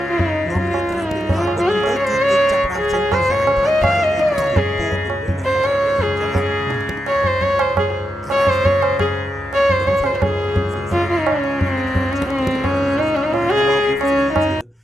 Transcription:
0.00 0.42 C#2 medium
0.00 1.00 G#2 medium
0.00 1.56 C#3 medium
0.10 0.21 F4 medium
0.19 0.50 D#4 medium
0.19 tabla tin medium
0.19 tabla ge medium
0.43 2.69 C#2 medium
0.48 0.57 F4 medium
0.55 0.95 F4 medium
0.55 tabla tin medium
0.55 tabla ge medium
0.74 tabla na medium
0.92 1.32 D#4 medium
0.92 tabla te medium
1.00 3.26 G#2 medium
1.00 tabla te medium
1.11 tabla ke medium
1.21 tabla te medium
1.29 1.57 F4 medium
1.29 tabla tin medium
1.29 tabla ge medium
1.47 tabla na medium
1.56 2.12 C#3 medium
1.56 1.69 F4 medium
1.65 1.97 G#4 medium
1.65 tabla tin medium
1.84 tabla na medium
1.98 2.06 C#5 medium
2.02 2.23 C5 medium
2.02 tabla tin medium
2.12 3.84 C#3 medium
2.22 2.57 C#5 loud
2.38 tabla tin medium
2.69 4.94 C#2 medium
2.75 3.14 G#4 medium
2.75 tabla na medium
2.94 tabla na medium
3.12 3.32 C5 medium
3.12 tabla na medium
3.12 tabla ge medium
3.26 5.50 G#2 medium
3.31 3.68 C#5 medium
3.47 tabla na medium
3.66 3.84 D#5 loud
3.84 4.38 C#3 soft
3.84 4.04 F5 medium
3.84 tabla na medium
3.84 tabla ge medium
4.03 4.23 D#5 medium
4.19 4.58 C#5 medium
4.19 tabla te medium
4.29 tabla te medium
4.38 6.05 C#3 medium
4.38 tabla ke medium
4.47 tabla te medium
4.56 5.10 G#4 medium
4.56 tabla tin medium
4.56 tabla ge medium
4.92 7.14 C#2 medium
4.92 tabla tin medium
4.92 tabla ge medium
5.10 tabla na medium
5.28 tabla tin medium
5.28 tabla ge medium
5.45 5.66 C5 medium
5.50 7.69 G#2 medium
5.64 6.03 C#5 medium
5.64 tabla na medium
5.98 6.36 G#4 medium
5.98 tabla tin medium
5.98 tabla ge medium
6.05 6.59 C#3 medium
6.35 6.85 G#4 medium
6.35 tabla tin medium
6.35 tabla ge medium
6.59 8.25 C#3 medium
6.70 tabla te medium
6.81 tabla te medium
6.89 tabla ke medium
6.97 tabla te medium
7.06 7.28 C#5 medium
7.06 tabla na medium
7.14 9.34 C#2 medium
7.24 7.44 C5 medium
7.24 tabla tin medium
7.24 tabla ge medium
7.41 7.62 C#5 medium
7.41 tabla tin medium
7.41 tabla ge medium
7.59 7.77 C5 medium
7.59 tabla na medium
7.70 9.87 G#2 medium
7.77 7.94 G#4 medium
7.77 tabla na medium
7.77 tabla ge medium
8.25 8.78 C#3 medium
8.30 8.50 C#5 medium
8.30 tabla na medium
8.47 8.67 C5 medium
8.47 tabla tin medium
8.47 tabla ge medium
8.65 8.84 C#5 medium
8.65 tabla tin medium
8.65 tabla ge medium
8.78 10.77 C#3 medium
8.82 8.99 C5 medium
8.82 tabla na medium
8.99 9.16 G#4 medium
8.99 tabla na medium
8.99 tabla ge medium
9.35 11.82 C#2 medium
9.53 9.73 C#5 loud
9.53 tabla na medium
9.69 9.89 C5 medium
9.69 tabla tin medium
9.69 tabla ge medium
9.87 10.23 G#2 medium
9.87 10.07 C#5 medium
9.87 tabla tin medium
9.87 tabla ge medium
10.04 10.16 C5 medium
10.04 tabla na medium
10.16 10.24 C5 medium
10.22 12.37 G#2 medium
10.22 10.75 G#4 medium
10.22 tabla tin loud
10.22 tabla ge medium
10.56 tabla tin medium
10.56 tabla ge medium
10.74 11.31 C#3 medium
10.74 tabla na medium
10.91 11.08 F4 medium
10.91 tabla tin medium
10.91 tabla ge medium
11.09 11.19 F4 medium
11.17 11.28 D#4 medium
11.27 11.62 C#4 medium
11.27 tabla na medium
11.31 12.92 C#3 medium
11.44 tabla na medium
11.61 12.13 C4 medium
11.61 tabla tin medium
11.61 tabla ge medium
11.83 13.97 C#2 medium
11.95 tabla tin medium
11.95 tabla ge medium
12.12 12.28 C#4 medium
12.12 tabla na medium
12.22 tabla ke medium
12.29 12.65 C4 medium
12.29 tabla te medium
12.37 14.50 G#2 medium
12.37 tabla te medium
12.47 tabla ke medium
12.55 tabla te medium
12.63 13.00 C#4 medium
12.63 tabla tin medium
12.63 tabla ge medium
12.92 13.43 C#3 medium
12.98 13.17 D#4 medium
12.98 tabla tin medium
13.15 13.25 C#4 medium
13.15 tabla na medium
13.24 13.34 D#4 medium
13.33 13.51 F4 medium
13.33 tabla tin medium
13.43 14.61 C#3 medium
13.50 13.84 G#4 loud
13.50 tabla na medium
13.68 tabla tin medium
13.98 14.61 C#2 medium
13.98 14.33 C#4 medium
13.98 tabla na medium
14.33 14.61 D#4 medium
14.33 tabla na medium
14.33 tabla ge medium
14.51 14.61 G#2 medium

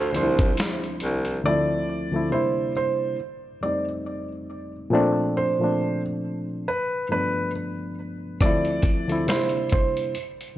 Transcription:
0.00 0.18 D2 loud
0.00 1.42 F3 medium
0.00 1.43 D4 medium
0.00 1.43 E4 medium
0.00 0.11 C5 medium
0.00 1.43 C5 medium
0.12 1.25 D2 medium
0.12 1.26 F3 medium
0.12 1.26 A3 medium
0.12 1.27 C4 medium
0.12 0.55 C5 medium
0.12 closed hi-hat medium
0.16 0.52 C2 medium
0.16 0.23 D4 medium
0.23 1.31 E4 medium
0.39 kick loud
0.39 closed hi-hat soft
0.57 snare loud
0.57 closed hi-hat medium
0.84 closed hi-hat soft
1.00 1.39 C2 medium
1.00 closed hi-hat medium
1.25 closed hi-hat soft
1.44 2.00 D2 medium
1.44 2.01 F3 medium
1.44 2.02 A3 medium
1.44 2.02 C4 medium
1.44 2.02 E4 loud
1.44 2.28 D5 loud
2.12 2.31 D2 medium
2.12 2.32 F3 medium
2.12 2.32 A3 medium
2.12 2.33 C4 medium
2.16 2.33 E4 medium
2.30 3.06 C3 medium
2.30 3.06 G3 medium
2.30 3.07 A#3 medium
2.30 3.07 D4 medium
2.30 2.71 C5 medium
2.35 3.08 E4 medium
2.77 3.15 C5 medium
3.61 4.74 F2 medium
3.61 4.74 G3 medium
3.61 4.75 A3 medium
3.61 4.75 C4 medium
3.61 3.84 D5 medium
3.66 4.76 D#4 medium
4.90 5.47 A#2 loud
4.90 5.48 F3 medium
4.90 5.49 A3 loud
4.90 5.49 C4 loud
4.95 5.50 D4 loud
5.37 6.00 C5 medium
5.59 6.66 A#2 medium
5.59 6.67 F3 medium
5.59 6.67 A3 medium
5.63 6.68 C4 medium
5.63 6.68 D4 medium
6.68 7.07 B4 medium
7.09 8.21 G2 medium
7.09 8.22 F3 medium
7.09 8.23 A3 medium
7.09 8.23 B3 medium
7.09 7.50 B4 medium
7.13 8.24 D4 medium
8.40 8.97 D2 loud
8.40 8.97 F3 medium
8.40 8.98 A3 medium
8.40 8.98 C4 medium
8.40 9.24 D5 loud
8.40 kick medium
8.40 closed hi-hat medium
8.46 8.99 E4 loud
8.65 closed hi-hat soft
8.82 kick medium
8.82 closed hi-hat medium
9.07 9.27 D2 medium
9.07 9.27 F3 medium
9.07 9.28 A3 medium
9.07 9.29 C4 medium
9.07 closed hi-hat soft
9.12 9.29 E4 medium
9.26 10.02 C3 medium
9.26 10.02 G3 medium
9.26 10.02 A#3 medium
9.26 10.03 D4 medium
9.26 9.67 C5 medium
9.26 snare medium
9.26 closed hi-hat medium
9.31 10.04 E4 medium
9.49 closed hi-hat soft
9.69 10.11 C5 medium
9.69 kick medium
9.69 closed hi-hat medium
9.97 closed hi-hat soft
10.15 closed hi-hat medium
10.41 closed hi-hat soft

